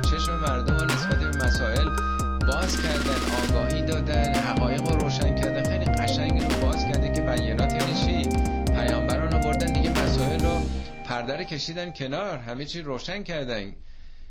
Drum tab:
CC |------------------------------------------------------------------------------------------------|------------------------------------------------------------------------------------------------|------------------------------------------------------------------------------------------------|------------------------------------------------------------------------------------------------|
HH |x-----------x-----------x-----------------x-----x-----------------------x---x---x---x-----------|x-----------x-----------x-----------------x-----x---x---x---------------------------o-----------|x-----------x-----------x-----------------x-----x-----------------------x---x---x---x-----------|x-----------x-----------x-----------------x-----x-----------------------------------x-----------|
CP |------------------------------------------------x-----------------------------------------------|------------------------------------------------------------------------------------------------|------------------------------------------------x-----------------------------------------------|------------------------------------------------------------------------x-----------------------|
SD |------------------------------------------------o-----------------------------------------------|------r-----r-----------------------------------o--o--o--o--o--o--o--o--o--o--o--o--o--o--o--o--|------------------------------------------------o-----------------------------------------------|------------r-----------------------------------------------------o-----o-----------------------|
FT |------------------------------------------------------------------------------------------------|------------------------------------------------------------------------------------------------|------------------------------------------------------------------------------------------------|------------------------------------------------------------------------------------------------|
BD |o-----------------------------------o-----------------------o-----------------o-----------------|o-----------------------------------o-----------------------------------------------------------|o-----------------------------------o-----------------------o-----------------o-----------------|o-----------------------------------o-----------------------o-----------------o-----------------|

CC |------------------------------------------------------------------------------------------------|------------------------------------------------------------------------------------------------|x-----------------------------------------------------------------------------------------------|
HH |x-----------x-----------x-----------------x-----x-----------------------x---x---x---x-----------|x-----------x-----------x-----------------x-----x---x---x---------------------------o-----------|------------------------------------------------------------------------------------------------|
CP |------------------------------------------------x-----------------------------------------------|------------------------------------------------------------------------x-----------------------|------------------------------------------------------------------------------------------------|
SD |------------------------------------------------o-----------------------------------------------|------r-----r-----------------------------------------------------o-----o-----------------------|------------------------------------------------------------------------------------------------|
FT |------------------------------------------------------------------------------------------------|------------------------------------------------------------------------------------------------|o-----------------------------------------------------------------------------------------------|
BD |o-----------------------------------o-----------------------o-----------------o-----------------|o-----------------------------------o-----------------------o-----------------o-----------------|o-----------------------------------------------------------------------------------------------|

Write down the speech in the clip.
چشم مردم نسبت به مسائل باز کردن آگاهی دادن حقایق رو روشن کردن. خیلی قشنگی رو باز کرده که بیانات یعنی چی؟ پیامبران آوردن دیگه مسائل رو پرده کشیدن کنار همه چی روشن کردن.